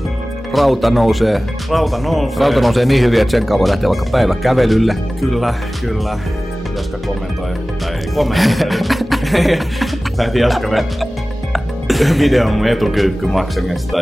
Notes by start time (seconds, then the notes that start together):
0.05 A#1 G#3 A#3 C#4 G#4 C5 C#5 G#5, kick, shaker
0.18 shaker
0.31 shaker
0.44 F1 A#3 G#4 C5 C#5 G#5, cross-stick, shaker
0.57 kick, clap, shaker
0.70 shaker
0.83 G#1 C5 C#5 G#5, shaker
0.96 cross-stick, shaker
1.08 C5 C#5 G#5, kick, shaker
1.22 shaker
1.34 A#1, cross-stick, shaker
1.48 C5 C#5 G#5, cross-stick, shaker
1.60 kick, clap, shaker
1.74 A#1, mid tom, shaker
1.86 G#1, kick, open hi-hat, shaker
2.00 mid tom, shaker
2.12 A#1 A#3 G#4 C5 C#5 G#5, kick, shaker
2.25 shaker
2.37 shaker
2.51 A#1 A#3 G#4 C5 C#5 G#5, cross-stick, snare, shaker
2.64 kick, clap, shaker
2.77 shaker
2.89 G#1 C5 C#5 G#5, snare, shaker
3.03 cross-stick, shaker
3.15 A#1 C5 C#5 G#5, kick, shaker
3.29 A#1, shaker
3.41 A#3 G#4 C5 C#5 G#5, cross-stick, shaker
3.55 G#1 C5 C#5 G#5, shaker
3.67 G#1 F5, kick, clap, shaker
3.81 mid tom, shaker
3.92 A#1 A#3 G#4 C5 C#5 D#5 G#5, kick, open hi-hat, shaker
4.06 A#1, snare, mid tom, shaker
4.18 F1 F3 G#3 C4 D#4 G4 G#4 D#5 G5, kick, shaker
4.31 shaker
4.44 shaker
4.58 F1 F3 D#4 G4 G#4 A#4 D#5 G5, cross-stick, shaker
4.70 kick, clap, shaker
4.84 shaker
4.96 G#1 G#4 D#5 G5, shaker
5.10 cross-stick, shaker
5.22 G#4 D#5 G5, kick, shaker
5.36 shaker
5.48 A#1, cross-stick, shaker
5.61 G#4 D#5 G5, cross-stick, shaker
5.74 kick, clap, shaker
5.88 A#1, mid tom, shaker
6.00 G#1, kick, open hi-hat, shaker
6.14 mid tom, shaker
6.25 F1 F3 D#4 G4 G#4 A#4 D#5 G5, kick, shaker
6.39 shaker
6.51 shaker
6.65 F1 F3 D#4 G4 G#4 A#4 D#5 G5, cross-stick, snare, shaker
6.77 kick, clap, shaker
6.91 shaker
7.03 F1 G#4 D#5 G5, snare, shaker
7.17 cross-stick, shaker
7.29 G#1 G#4 D#5 G5, kick, shaker
7.43 G#1, shaker
7.55 F3 D#4 G4 G#4, cross-stick, shaker
7.68 F1 G#4 D#5 G5, cross-stick, shaker
7.81 F1, kick, clap, shaker
7.94 cross-stick, mid tom, shaker
8.06 G#1 F3 D#4 G4 G#4 D#5 G5, kick, open hi-hat, shaker
8.20 G#1, snare, mid tom, shaker
8.32 A#1 G#3 A#3 C#4 G#4 C5 C#5 G#5, kick, shaker
8.45 shaker
8.58 shaker
8.71 F1 A#3 G#4 C5 C#5 G#5, cross-stick, shaker
8.84 kick, clap, shaker
8.98 shaker
9.10 G#1 C5 C#5 G#5, shaker
9.24 cross-stick, shaker
9.36 C5 C#5 G#5, kick, shaker
9.50 shaker
9.62 A#1, cross-stick, shaker
9.75 C5 C#5 G#5, cross-stick, shaker
9.88 kick, clap, shaker
10.01 A#1, mid tom, shaker
10.14 G#1, kick, open hi-hat, shaker
10.27 mid tom, shaker
10.39 A#1 A#3 G#4 C5 C#5 G#5, kick, shaker
10.52 shaker
10.65 shaker
10.78 A#1 A#3 G#4 C5 C#5 D5 G#5, cross-stick, snare, shaker
10.86 D#5
10.91 kick, clap, shaker
11.05 shaker
11.17 G#1 C5 C#5 G#5, snare, shaker
11.30 cross-stick, shaker
11.43 A#1 C5 C#5 G5 G#5, kick, shaker
11.56 A#1, shaker
11.68 A#3 G#4 C5 C#5, cross-stick, shaker
11.82 G#1 C5 C#5 G#5, shaker
11.95 G#1 F5, kick, clap, shaker
12.09 mid tom, shaker
12.20 A#1 A#3 G#4 C5 C#5 D#5 G#5, kick, open hi-hat, shaker
12.34 A#1, snare, mid tom, shaker
12.46 F1 F3 G#3 C4 D#4 G4 G#4 D#5 G5, kick, shaker
12.59 shaker
12.72 shaker
12.85 F1 F3 D#4 G4 G#4 A#4 D#5 G5, cross-stick, shaker
12.98 kick, clap, shaker
13.12 shaker
13.24 G#1 G#4 D#5 G5, shaker
13.37 cross-stick, shaker
13.50 G#4 D#5 G5, kick, shaker
13.63 shaker
13.75 A#1, cross-stick, shaker
13.89 G#4 D#5 G5, cross-stick, shaker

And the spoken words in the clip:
Rauta nousee. Rauta nousee. Rauta nousee niin hyvin, että sen kauan voi lähteä vaikka päivä kävelylle. Kyllä, kyllä. Jaska kommentoi, tai ei kommentoi. Lähetin Jaskalle videon mun etukyykky maksimista